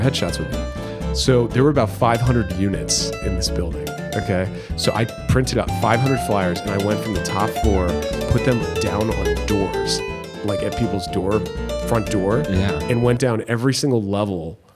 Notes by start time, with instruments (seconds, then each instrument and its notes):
Already playing: upright bass E2
0.03 steel-string acoustic guitar E3 B3 D4 G#4 B4
0.18 steel-string acoustic guitar E5
0.26 upright bass C2, steel-string acoustic guitar E3 B3 D4 G#4 B4 C5
0.52 upright bass B1, steel-string acoustic guitar E3 B3 D4 G#4 B4 D5
0.76 upright bass A1, steel-string acoustic guitar E3 G3 C4 E4 A4
1.00 upright bass C2, steel-string acoustic guitar E3 G3 C4 E4 A4
1.25 upright bass B1, steel-string acoustic guitar E3 G3 C4 E4 A4
1.49 upright bass A1, steel-string acoustic guitar E3 G3 C4 E4 A4
1.75 upright bass G1, steel-string acoustic guitar C3 F3 C4 D4 G4
2.00 steel-string acoustic guitar C3 F3 C4 D4 G4
2.15 steel-string acoustic guitar F5
2.24 upright bass D2, steel-string acoustic guitar C3 F3 C4 D4 G4 C5
2.50 steel-string acoustic guitar C3 F3 C4 D4 G4 D5
2.73 upright bass A1, steel-string acoustic guitar E3 G3 C#4 E4 A4
2.89 steel-string acoustic guitar E5
2.97 upright bass A1, steel-string acoustic guitar E3 G3 C#4 E4 A4 C#5
3.13 steel-string acoustic guitar E5
3.22 upright bass B1, steel-string acoustic guitar E3 G3 C#4 E4 A4
3.47 upright bass C#2, steel-string acoustic guitar E3 G3 C#4 E4 A4
3.71 upright bass D2, steel-string acoustic guitar D3 F3 C4 D4 A4
3.87 steel-string acoustic guitar F5
3.97 steel-string acoustic guitar D3 F3 C4 D4 A4 D5
4.12 steel-string acoustic guitar F5
4.20 upright bass A1, steel-string acoustic guitar D3 F3 C4 D4 A4
4.45 steel-string acoustic guitar D3 F3 C4 D4 A4
4.70 upright bass E2, steel-string acoustic guitar E3 B3 D4 G#4
4.84 steel-string acoustic guitar E5
4.94 steel-string acoustic guitar E3 B3 D4 G#4 C5
5.09 steel-string acoustic guitar E5
5.18 upright bass B1, steel-string acoustic guitar E3 B3 D4 G#4
5.44 steel-string acoustic guitar E3 B3 D4 G#4
5.67 upright bass G2, steel-string acoustic guitar C3 F3 C4 D4 G4 G5
5.82 steel-string acoustic guitar F5
5.93 steel-string acoustic guitar C3 F3 C4 D4 G4 G5
6.06 steel-string acoustic guitar E5
6.16 upright bass D2, steel-string acoustic guitar C3 F3 C4 D4 G4 F5
6.31 steel-string acoustic guitar A4
6.41 steel-string acoustic guitar C3 F3 C4 D4 G4 C5
6.56 steel-string acoustic guitar F5
6.65 upright bass A2, steel-string acoustic guitar E3 G3 C4 E4 A4 E5
6.80 steel-string acoustic guitar F5
6.89 steel-string acoustic guitar E3 G3 C4 E4 A4 D5
7.05 steel-string acoustic guitar B4
7.14 upright bass E2, steel-string acoustic guitar E3 G3 C4 E4 A4 C5
7.29 steel-string acoustic guitar B4
7.38 steel-string acoustic guitar E3 G3 C4 E4 A4 C5
7.48 steel-string acoustic guitar D5
7.56 steel-string acoustic guitar F5
7.62 upright bass D2, steel-string acoustic guitar D3 A3 C4 F#4 A4 F#5
7.77 steel-string acoustic guitar E5
7.87 steel-string acoustic guitar D3 A3 C4 F#4 A4 D5
8.02 steel-string acoustic guitar C#5
8.11 upright bass A1, steel-string acoustic guitar D3 A3 C4 F#4 A4 C5
8.21 steel-string acoustic guitar D5
8.30 steel-string acoustic guitar C5
8.36 steel-string acoustic guitar D3 A3 C4 F#4 A4 B4
8.51 steel-string acoustic guitar A4
8.60 upright bass E2, steel-string acoustic guitar E3 B3 D4 G#4 B4
8.76 steel-string acoustic guitar A4
8.86 steel-string acoustic guitar E3 B3 D4 G#4 B4
9.01 steel-string acoustic guitar C5
9.10 upright bass B1, steel-string acoustic guitar E3 B3 D4 G#4 B4
9.25 steel-string acoustic guitar G#4
9.36 steel-string acoustic guitar E3 B3 D4 G#4 B4
9.50 steel-string acoustic guitar A4
9.59 upright bass A1, steel-string acoustic guitar E3 G3 C4 E4 A4
9.73 steel-string acoustic guitar G4
9.84 steel-string acoustic guitar E3 G3 C4 E4 A4
9.99 steel-string acoustic guitar B4
10.07 upright bass E2, steel-string acoustic guitar E3 G3 C4 E4 A4
10.24 steel-string acoustic guitar C5
10.34 steel-string acoustic guitar E3 G3 C4 E4 A4
10.48 steel-string acoustic guitar D5
10.58 upright bass A1, steel-string acoustic guitar C3 F3 C4 D4 A4
10.72 steel-string acoustic guitar F5
10.83 steel-string acoustic guitar C3 F3 C4 D4 A4
11.07 upright bass D2, steel-string acoustic guitar C3 F3 C4 D4 A4
11.31 steel-string acoustic guitar C3 F3 C4 D4 A4
11.46 steel-string acoustic guitar A#4
11.55 upright bass A#1, steel-string acoustic guitar D3 F3 A#3 D4 A4
11.69 steel-string acoustic guitar D5
11.81 steel-string acoustic guitar D3 F3 A#3 D4 A4
11.95 steel-string acoustic guitar E5
12.05 upright bass F1, steel-string acoustic guitar D3 F3 A#3 D4 A4 D5
12.30 steel-string acoustic guitar D3 F3 A#3 D4 A4
12.44 steel-string acoustic guitar C5
12.54 upright bass E2, steel-string acoustic guitar E3 A3 D4 E4 A4 B4
12.69 steel-string acoustic guitar A4
12.80 steel-string acoustic guitar E3 A3 D4 E4 A4 B4
13.03 upright bass B1, steel-string acoustic guitar E3 A3 D4 E4 A4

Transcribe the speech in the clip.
headshots with me. So there were about 500 units in this building. Okay, so I printed out 500 flyers and I went from the top floor, put them down on doors, like at people's door front door, Yeah. and went down every single level.